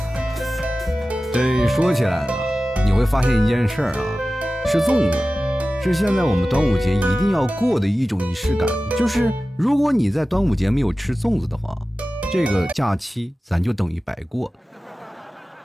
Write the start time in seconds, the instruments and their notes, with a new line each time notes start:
Already playing: upright bass A1, cuban tres E4
0.16 cuban tres C4, clarinet E5
0.40 clarinet C5
0.63 cuban tres E4
0.87 upright bass D2, clarinet B4
1.10 cuban tres A4
1.34 cuban tres C4, clarinet C5
1.58 upright bass C2, clarinet D5
1.82 cuban tres E4
2.06 clarinet E5
2.28 cuban tres C5, clarinet E5
2.76 upright bass G1, cuban tres F#4
3.23 cuban tres B3
3.47 upright bass A1
3.70 cuban tres E4
3.94 cuban tres C4, clarinet A4
4.18 clarinet C5
4.41 cuban tres E4
4.65 upright bass D2, clarinet D5
4.89 cuban tres A4
5.12 cuban tres C4
5.35 upright bass C2, clarinet D5
5.60 cuban tres E4
5.83 clarinet C5
6.06 cuban tres C4, clarinet B4
6.54 upright bass G1, cuban tres F#4
7.02 cuban tres B3
7.25 upright bass A1
7.49 cuban tres E4
8.20 cuban tres B4
8.43 upright bass D2, cuban tres A4
8.68 cuban tres D5
8.91 cuban tres B4
9.14 upright bass C2, cuban tres A4
10.33 upright bass G1
11.05 upright bass A1
11.99 cuban tres D5
12.23 upright bass D2, cuban tres C5
12.46 cuban tres F#5
12.69 cuban tres D5